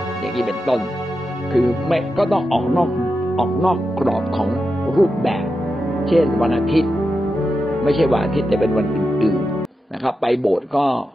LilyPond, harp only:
\new Staff \with { instrumentName = "Harp" } { \time 6/8 \key fis \phrygian \tempo 4. = 50 <fis, cis' fis'>8 cis'8 cis8 fis'8 cis'8 fis'8 | fis,8 cis'8 fis'8 a'8 cis'8 cis8 | e,8 a4 a'8 a8 e8 | d8 a8 e'8 fis''8 a8 d'8 | }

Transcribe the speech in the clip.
อย่างนี้เป็นต้นคือไม่ก็ต้องออกนอกออกนอกกรอบของรูปแบบเช่นวันอาทิตย์ไม่ใช่วันอาทิตย์แต่เป็นวันอื่น ๆนะครับ ไปโบสถ์ก็